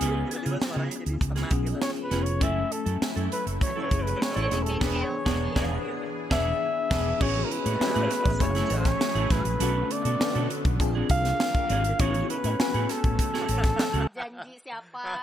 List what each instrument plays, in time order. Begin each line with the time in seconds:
Already playing: flugelhorn G#4
0.00 fretless electric bass C#2, tine electric piano B3 C#4 F4 G#4, clean electric guitar B3 F4 B4, closed hi-hat
0.31 muted clean electric guitar stroke, closed hi-hat
0.45 fretless electric bass C#3, clean electric guitar B3 F4 G#4, closed hi-hat
0.60 muted clean electric guitar stroke, muted fretless electric bass stroke, snare
0.75 fretless electric bass C#3, clean electric guitar B3 F4 G#4
0.90 muted clean electric guitar stroke, closed hi-hat
1.06 fretless electric bass D2, muted clean electric guitar stroke, closed hi-hat
1.21 fretless electric bass C#2, muted clean electric guitar stroke, kick, closed hi-hat
1.36 clean electric guitar B3 F4 G#4, snare, closed hi-hat
1.50 fretless electric bass B1, tine electric piano B3 C#4 F4 G#4, muted clean electric guitar stroke, kick, closed hi-hat
1.66 muted clean electric guitar stroke, closed hi-hat
1.81 flugelhorn C#5, muted clean electric guitar stroke, snare
1.96 muted clean electric guitar stroke, closed hi-hat
2.03 flugelhorn B4
2.10 fretless electric bass F1, clean electric guitar B3 F4 G#4, tine electric piano B3 C#4 F4 B4, snare, closed hi-hat
2.23 flugelhorn C#5, closed hi-hat
2.40 fretless electric bass F#1, analog synth pad F#3 A3 E4, tine electric piano A3 C#4 E4 G#5, clean electric guitar C#4 E4 A4, flugelhorn E5, kick, closed hi-hat
2.71 flugelhorn A4, muted clean electric guitar stroke, closed hi-hat
2.86 fretless electric bass F#2, clean electric guitar C#4 E4 A4, closed hi-hat
3.01 muted clean electric guitar stroke, muted fretless electric bass stroke, snare
3.16 fretless electric bass F#2, clean electric guitar C#4 E4 A4, closed hi-hat
3.31 flugelhorn B4, muted clean electric guitar stroke, closed hi-hat
3.46 fretless electric bass F#1, muted clean electric guitar stroke, closed hi-hat
3.61 flugelhorn C#5, muted clean electric guitar stroke, kick, closed hi-hat
3.76 clean electric guitar C#4 E4 A4
3.83 flugelhorn C#5
3.91 fretless electric bass F#1, tine electric piano A3 C#4 E4 G#4, kick, closed hi-hat
4.02 flugelhorn B4, muted clean electric guitar stroke
4.07 closed hi-hat
4.21 flugelhorn C#5, muted clean electric guitar stroke, snare
4.35 fretless electric bass A1, clean electric guitar C#4 E4 A4, closed hi-hat
4.42 flugelhorn C#5
4.50 fretless electric bass E1, tine electric piano A3 C#4 E4 G#4, clean electric guitar C#4 E4 A4, snare, closed hi-hat
4.63 fretless electric bass D#1, flugelhorn A4, muted clean electric guitar stroke, closed hi-hat
4.80 fretless electric bass E1, analog synth pad E3 D4 G#4, clean electric guitar B3 D4 B4, tine electric piano B3 D4 G#4, flugelhorn B4, kick, snare, crash
5.03 flugelhorn C#5
5.25 fretless electric bass E1, tine electric piano B3 D4 G#4, clean electric guitar B3 D4 G#4, kick, snare
5.55 fretless electric bass E1, tine electric piano B3 D4 G#4, clean electric guitar B3 D4 G#4, kick, snare
6.30 fretless electric bass E1, tine electric piano B3 D4 G#4, clean electric guitar B3 D4 G#4, flugelhorn E5, kick, snare
6.90 fretless electric bass E1, clean electric guitar B3 D4 G#4, tine electric piano B3 D4 G#4, kick, snare, crash
7.20 fretless electric bass A1, analog synth pad G#3 A3 C#4, tine electric piano B3 C#4 F#4 G#4, clean electric guitar C#4 F#4 G#4, flugelhorn C#5, kick, crash
7.44 flugelhorn A#4
7.50 flugelhorn B4, muted clean electric guitar stroke, closed hi-hat
7.65 fretless electric bass A2, clean electric guitar C#4 F#4 G#4, closed hi-hat
7.80 tine electric piano B3 C#4 F#4 G#4, muted clean electric guitar stroke, muted fretless electric bass stroke, snare
7.95 fretless electric bass A2, clean electric guitar C#4 F#4 G#4, closed hi-hat
8.10 muted clean electric guitar stroke, snare, closed hi-hat
8.25 fretless electric bass A1, muted clean electric guitar stroke, kick, closed hi-hat
8.40 fretless electric bass F#1, analog synth pad F#3 A3 E4 G#4, tine electric piano A3 C#4 E4 G#4, flugelhorn C#5, muted clean electric guitar stroke, kick, closed hi-hat
8.55 clean electric guitar A3 E4 G#4, snare, closed hi-hat
8.70 fretless electric bass A1, muted clean electric guitar stroke, closed hi-hat
8.79 flugelhorn C5
8.85 flugelhorn C#5, muted clean electric guitar stroke, kick, snare, closed hi-hat
9.01 muted clean electric guitar stroke, snare
9.15 fretless electric bass A1, clean electric guitar A3 E4 G#4, closed hi-hat
9.30 fretless electric bass A1, clean electric guitar A3 E4 G#4, flugelhorn B4, kick, snare, closed hi-hat
9.45 fretless electric bass A#1, muted clean electric guitar stroke, closed hi-hat
9.60 fretless electric bass B1, analog synth pad D3 A3 B3, tine electric piano C#4 D4 F#4 A4, clean electric guitar D4 F#4 B4, closed hi-hat
9.90 flugelhorn D5, muted clean electric guitar stroke, closed hi-hat
10.05 fretless electric bass B2, clean electric guitar D4 F#4 A4, closed hi-hat
10.19 tine electric piano B3 D4 F#4 A4, muted clean electric guitar stroke, muted fretless electric bass stroke, snare
10.35 fretless electric bass B2, clean electric guitar D4 F#4 A4, closed hi-hat
10.50 muted clean electric guitar stroke, closed hi-hat
10.65 fretless electric bass B1, muted clean electric guitar stroke, kick, closed hi-hat
10.79 fretless electric bass A#1, analog synth pad A#3, tine electric piano C4 D4 F4 G#4, muted clean electric guitar stroke, kick, closed hi-hat
10.95 clean electric guitar C4 D4 G#4
11.09 fretless electric bass C2, flugelhorn F5, kick, closed hi-hat
11.25 muted clean electric guitar stroke, snare, closed hi-hat
11.40 muted clean electric guitar stroke, snare
11.55 muted clean electric guitar stroke, kick, closed hi-hat
11.70 fretless electric bass G#1, clean electric guitar C4 D4 G#4, closed hi-hat
11.84 closed hi-hat
11.99 fretless electric bass A1, analog synth pad A3 C#4, tine electric piano B3 C#4 F#4 G#4, clean electric guitar C#4 F#4 G#4, flugelhorn C#5, kick, closed hi-hat
12.14 closed hi-hat
12.29 flugelhorn B4, muted clean electric guitar stroke, closed hi-hat
12.44 fretless electric bass A2, clean electric guitar C#4 F#4 G#4, closed hi-hat
12.59 tine electric piano B3 C#4 F#4 G#5, flugelhorn B4, muted clean electric guitar stroke, muted fretless electric bass stroke, snare
12.74 fretless electric bass A2, clean electric guitar C#4 F#4 G#4, closed hi-hat
12.89 flugelhorn A4, muted clean electric guitar stroke, snare, closed hi-hat
13.04 fretless electric bass A1, muted clean electric guitar stroke, kick, closed hi-hat
13.19 muted clean electric guitar stroke, kick, closed hi-hat
13.34 clean electric guitar C#4 F#4 G#4, snare
13.49 fretless electric bass A1, muted clean electric guitar stroke, closed hi-hat
13.64 muted clean electric guitar stroke, kick, snare, closed hi-hat
13.79 muted clean electric guitar stroke, snare
13.93 fretless electric bass C#2, clean electric guitar C#4 F#4 G#4, closed hi-hat